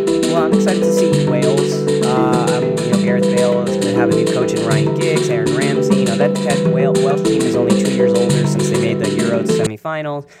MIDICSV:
0, 0, Header, 1, 4, 480
1, 0, Start_track
1, 0, Key_signature, 1, "major"
1, 0, Tempo, 298805
1, 1812, Time_signature, 12, 3, 24, 8
1, 15527, End_track
2, 0, Start_track
2, 0, Title_t, "Kalimba"
2, 0, Program_c, 0, 108
2, 0, Note_on_c, 0, 67, 73
2, 129, Note_on_c, 0, 71, 60
2, 368, Note_on_c, 0, 59, 79
2, 371, Note_off_c, 0, 67, 0
2, 594, Note_on_c, 0, 67, 62
2, 609, Note_off_c, 0, 59, 0
2, 832, Note_on_c, 0, 69, 60
2, 850, Note_off_c, 0, 71, 0
2, 1074, Note_on_c, 0, 55, 70
2, 1291, Note_off_c, 0, 67, 0
2, 1310, Note_on_c, 0, 67, 65
2, 1556, Note_on_c, 0, 71, 77
2, 1562, Note_off_c, 0, 69, 0
2, 1563, Note_off_c, 0, 55, 0
2, 2041, Note_off_c, 0, 67, 0
2, 2041, Note_on_c, 0, 62, 62
2, 2043, Note_on_c, 0, 50, 75
2, 2044, Note_off_c, 0, 71, 0
2, 2287, Note_on_c, 0, 69, 65
2, 2528, Note_off_c, 0, 50, 0
2, 2760, Note_on_c, 0, 66, 79
2, 2767, Note_off_c, 0, 62, 0
2, 2984, Note_off_c, 0, 69, 0
2, 3003, Note_on_c, 0, 69, 58
2, 3237, Note_on_c, 0, 57, 73
2, 3247, Note_off_c, 0, 66, 0
2, 3482, Note_on_c, 0, 64, 65
2, 3485, Note_off_c, 0, 57, 0
2, 3728, Note_off_c, 0, 69, 0
2, 3730, Note_on_c, 0, 66, 66
2, 3969, Note_on_c, 0, 52, 74
2, 4194, Note_off_c, 0, 64, 0
2, 4213, Note_on_c, 0, 64, 66
2, 4451, Note_off_c, 0, 52, 0
2, 4452, Note_off_c, 0, 66, 0
2, 4458, Note_on_c, 0, 67, 77
2, 4933, Note_off_c, 0, 64, 0
2, 4936, Note_off_c, 0, 67, 0
2, 4937, Note_on_c, 0, 55, 69
2, 4940, Note_on_c, 0, 71, 68
2, 5415, Note_off_c, 0, 55, 0
2, 5638, Note_off_c, 0, 71, 0
2, 5658, Note_on_c, 0, 71, 81
2, 5907, Note_on_c, 0, 72, 64
2, 6135, Note_off_c, 0, 71, 0
2, 6145, Note_on_c, 0, 62, 70
2, 6379, Note_off_c, 0, 62, 0
2, 6379, Note_on_c, 0, 67, 69
2, 6619, Note_off_c, 0, 72, 0
2, 6625, Note_on_c, 0, 69, 66
2, 6856, Note_on_c, 0, 52, 76
2, 7086, Note_off_c, 0, 67, 0
2, 7105, Note_on_c, 0, 67, 72
2, 7325, Note_off_c, 0, 67, 0
2, 7334, Note_off_c, 0, 52, 0
2, 7338, Note_off_c, 0, 69, 0
2, 7345, Note_on_c, 0, 67, 72
2, 7814, Note_on_c, 0, 50, 74
2, 7815, Note_on_c, 0, 66, 63
2, 7818, Note_off_c, 0, 67, 0
2, 8292, Note_off_c, 0, 50, 0
2, 8505, Note_off_c, 0, 66, 0
2, 8524, Note_on_c, 0, 66, 80
2, 8770, Note_on_c, 0, 67, 63
2, 9007, Note_off_c, 0, 66, 0
2, 9022, Note_on_c, 0, 57, 74
2, 9256, Note_off_c, 0, 57, 0
2, 9258, Note_on_c, 0, 71, 63
2, 9489, Note_off_c, 0, 67, 0
2, 9502, Note_on_c, 0, 72, 68
2, 9739, Note_on_c, 0, 55, 76
2, 9959, Note_off_c, 0, 71, 0
2, 9978, Note_on_c, 0, 71, 70
2, 10182, Note_off_c, 0, 71, 0
2, 10201, Note_on_c, 0, 71, 81
2, 10213, Note_off_c, 0, 55, 0
2, 10215, Note_off_c, 0, 72, 0
2, 10684, Note_off_c, 0, 71, 0
2, 10688, Note_on_c, 0, 52, 81
2, 10689, Note_on_c, 0, 67, 69
2, 11168, Note_off_c, 0, 52, 0
2, 11385, Note_off_c, 0, 67, 0
2, 11404, Note_on_c, 0, 67, 88
2, 11649, Note_on_c, 0, 69, 59
2, 11880, Note_on_c, 0, 59, 73
2, 11886, Note_off_c, 0, 67, 0
2, 12123, Note_off_c, 0, 59, 0
2, 12123, Note_on_c, 0, 71, 66
2, 12368, Note_off_c, 0, 69, 0
2, 12370, Note_on_c, 0, 72, 70
2, 12605, Note_on_c, 0, 55, 75
2, 12819, Note_off_c, 0, 71, 0
2, 12839, Note_on_c, 0, 71, 64
2, 13064, Note_off_c, 0, 71, 0
2, 13083, Note_on_c, 0, 71, 75
2, 13086, Note_off_c, 0, 55, 0
2, 13088, Note_off_c, 0, 72, 0
2, 13561, Note_on_c, 0, 50, 73
2, 13565, Note_off_c, 0, 71, 0
2, 13566, Note_on_c, 0, 66, 65
2, 14043, Note_off_c, 0, 50, 0
2, 14260, Note_off_c, 0, 66, 0
2, 14279, Note_on_c, 0, 66, 74
2, 14523, Note_on_c, 0, 67, 63
2, 14758, Note_on_c, 0, 57, 76
2, 14762, Note_off_c, 0, 66, 0
2, 14978, Note_off_c, 0, 67, 0
2, 14997, Note_on_c, 0, 67, 66
2, 15002, Note_off_c, 0, 57, 0
2, 15241, Note_on_c, 0, 69, 70
2, 15479, Note_on_c, 0, 52, 68
2, 15527, Note_off_c, 0, 52, 0
2, 15527, Note_off_c, 0, 67, 0
2, 15527, Note_off_c, 0, 69, 0
2, 15527, End_track
3, 0, Start_track
3, 0, Title_t, "Kalimba"
3, 0, Program_c, 1, 108
3, 115, Note_on_c, 1, 64, 71
3, 363, Note_off_c, 1, 64, 0
3, 607, Note_on_c, 1, 67, 57
3, 837, Note_on_c, 1, 55, 83
3, 1078, Note_on_c, 1, 74, 63
3, 1319, Note_on_c, 1, 71, 66
3, 1324, Note_off_c, 1, 55, 0
3, 1329, Note_off_c, 1, 67, 0
3, 1795, Note_on_c, 1, 50, 74
3, 1805, Note_off_c, 1, 74, 0
3, 1806, Note_off_c, 1, 71, 0
3, 2283, Note_on_c, 1, 66, 67
3, 2284, Note_off_c, 1, 50, 0
3, 2519, Note_off_c, 1, 66, 0
3, 2539, Note_on_c, 1, 66, 79
3, 3008, Note_on_c, 1, 62, 68
3, 3016, Note_off_c, 1, 66, 0
3, 3251, Note_off_c, 1, 62, 0
3, 3490, Note_on_c, 1, 64, 62
3, 3738, Note_on_c, 1, 52, 86
3, 3971, Note_on_c, 1, 71, 66
3, 4210, Note_on_c, 1, 67, 67
3, 4211, Note_off_c, 1, 64, 0
3, 4216, Note_off_c, 1, 52, 0
3, 4691, Note_off_c, 1, 67, 0
3, 4691, Note_on_c, 1, 55, 83
3, 4692, Note_off_c, 1, 71, 0
3, 5169, Note_on_c, 1, 71, 65
3, 5172, Note_off_c, 1, 55, 0
3, 5387, Note_off_c, 1, 71, 0
3, 5406, Note_on_c, 1, 71, 90
3, 5889, Note_off_c, 1, 71, 0
3, 5890, Note_on_c, 1, 67, 71
3, 6131, Note_off_c, 1, 67, 0
3, 6356, Note_on_c, 1, 64, 64
3, 6601, Note_on_c, 1, 52, 85
3, 7083, Note_on_c, 1, 67, 70
3, 7084, Note_off_c, 1, 64, 0
3, 7086, Note_off_c, 1, 52, 0
3, 7556, Note_on_c, 1, 50, 80
3, 7567, Note_off_c, 1, 67, 0
3, 8042, Note_on_c, 1, 66, 71
3, 8043, Note_off_c, 1, 50, 0
3, 8262, Note_off_c, 1, 66, 0
3, 8281, Note_on_c, 1, 66, 89
3, 8765, Note_off_c, 1, 66, 0
3, 8770, Note_on_c, 1, 62, 80
3, 9010, Note_off_c, 1, 62, 0
3, 9236, Note_on_c, 1, 67, 66
3, 9482, Note_on_c, 1, 55, 86
3, 9962, Note_off_c, 1, 67, 0
3, 9963, Note_on_c, 1, 71, 80
3, 9965, Note_off_c, 1, 55, 0
3, 10445, Note_off_c, 1, 71, 0
3, 10445, Note_on_c, 1, 52, 81
3, 10918, Note_on_c, 1, 67, 73
3, 10926, Note_off_c, 1, 52, 0
3, 11140, Note_off_c, 1, 67, 0
3, 11159, Note_on_c, 1, 67, 82
3, 11641, Note_on_c, 1, 64, 81
3, 11643, Note_off_c, 1, 67, 0
3, 11884, Note_off_c, 1, 64, 0
3, 12108, Note_on_c, 1, 67, 65
3, 12361, Note_on_c, 1, 55, 87
3, 12837, Note_off_c, 1, 67, 0
3, 12844, Note_off_c, 1, 55, 0
3, 12848, Note_on_c, 1, 71, 72
3, 13317, Note_on_c, 1, 50, 77
3, 13327, Note_off_c, 1, 71, 0
3, 13799, Note_on_c, 1, 66, 67
3, 13802, Note_off_c, 1, 50, 0
3, 14024, Note_off_c, 1, 66, 0
3, 14043, Note_on_c, 1, 66, 84
3, 14513, Note_on_c, 1, 62, 72
3, 14525, Note_off_c, 1, 66, 0
3, 14760, Note_off_c, 1, 62, 0
3, 15250, Note_on_c, 1, 52, 78
3, 15527, Note_off_c, 1, 52, 0
3, 15527, End_track
4, 0, Start_track
4, 0, Title_t, "Drums"
4, 116, Note_on_c, 9, 70, 51
4, 277, Note_off_c, 9, 70, 0
4, 367, Note_on_c, 9, 70, 73
4, 528, Note_off_c, 9, 70, 0
4, 854, Note_on_c, 9, 70, 50
4, 1014, Note_off_c, 9, 70, 0
4, 1091, Note_on_c, 9, 70, 63
4, 1251, Note_off_c, 9, 70, 0
4, 1575, Note_on_c, 9, 70, 53
4, 1736, Note_off_c, 9, 70, 0
4, 1815, Note_on_c, 9, 70, 66
4, 1976, Note_off_c, 9, 70, 0
4, 2285, Note_on_c, 9, 70, 53
4, 2446, Note_off_c, 9, 70, 0
4, 2526, Note_on_c, 9, 70, 61
4, 2687, Note_off_c, 9, 70, 0
4, 3020, Note_on_c, 9, 70, 52
4, 3180, Note_off_c, 9, 70, 0
4, 3256, Note_on_c, 9, 70, 70
4, 3417, Note_off_c, 9, 70, 0
4, 3744, Note_on_c, 9, 70, 53
4, 3904, Note_off_c, 9, 70, 0
4, 3974, Note_on_c, 9, 70, 65
4, 4135, Note_off_c, 9, 70, 0
4, 4454, Note_on_c, 9, 70, 57
4, 4615, Note_off_c, 9, 70, 0
4, 4707, Note_on_c, 9, 70, 68
4, 4867, Note_off_c, 9, 70, 0
4, 5187, Note_on_c, 9, 70, 58
4, 5348, Note_off_c, 9, 70, 0
4, 5419, Note_on_c, 9, 70, 79
4, 5580, Note_off_c, 9, 70, 0
4, 5892, Note_on_c, 9, 70, 50
4, 6052, Note_off_c, 9, 70, 0
4, 6133, Note_on_c, 9, 70, 72
4, 6294, Note_off_c, 9, 70, 0
4, 6611, Note_on_c, 9, 70, 55
4, 6772, Note_off_c, 9, 70, 0
4, 6855, Note_on_c, 9, 70, 71
4, 7015, Note_off_c, 9, 70, 0
4, 7330, Note_on_c, 9, 70, 59
4, 7490, Note_off_c, 9, 70, 0
4, 7565, Note_on_c, 9, 70, 68
4, 7725, Note_off_c, 9, 70, 0
4, 8051, Note_on_c, 9, 70, 61
4, 8212, Note_off_c, 9, 70, 0
4, 8295, Note_on_c, 9, 70, 72
4, 8456, Note_off_c, 9, 70, 0
4, 8781, Note_on_c, 9, 70, 50
4, 8942, Note_off_c, 9, 70, 0
4, 9019, Note_on_c, 9, 70, 72
4, 9179, Note_off_c, 9, 70, 0
4, 9502, Note_on_c, 9, 70, 57
4, 9663, Note_off_c, 9, 70, 0
4, 9739, Note_on_c, 9, 70, 66
4, 9900, Note_off_c, 9, 70, 0
4, 10210, Note_on_c, 9, 70, 63
4, 10370, Note_off_c, 9, 70, 0
4, 10442, Note_on_c, 9, 70, 77
4, 10603, Note_off_c, 9, 70, 0
4, 11169, Note_on_c, 9, 70, 72
4, 11330, Note_off_c, 9, 70, 0
4, 11645, Note_on_c, 9, 70, 58
4, 11806, Note_off_c, 9, 70, 0
4, 11892, Note_on_c, 9, 70, 78
4, 12053, Note_off_c, 9, 70, 0
4, 12368, Note_on_c, 9, 70, 66
4, 12529, Note_off_c, 9, 70, 0
4, 12609, Note_on_c, 9, 70, 74
4, 12770, Note_off_c, 9, 70, 0
4, 13096, Note_on_c, 9, 70, 69
4, 13257, Note_off_c, 9, 70, 0
4, 13328, Note_on_c, 9, 70, 77
4, 13488, Note_off_c, 9, 70, 0
4, 13806, Note_on_c, 9, 70, 65
4, 13966, Note_off_c, 9, 70, 0
4, 14047, Note_on_c, 9, 70, 80
4, 14208, Note_off_c, 9, 70, 0
4, 14525, Note_on_c, 9, 70, 64
4, 14686, Note_off_c, 9, 70, 0
4, 14767, Note_on_c, 9, 70, 79
4, 14927, Note_off_c, 9, 70, 0
4, 15247, Note_on_c, 9, 70, 61
4, 15408, Note_off_c, 9, 70, 0
4, 15527, End_track
0, 0, End_of_file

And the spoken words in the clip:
Well, I'm excited to see Wales. Uh, you know, Gareth Bale is going to have a new coach in Ryan Giggs, Aaron Ramsey. You know, that that Welsh team is only two years older since they made the Euro semifinals.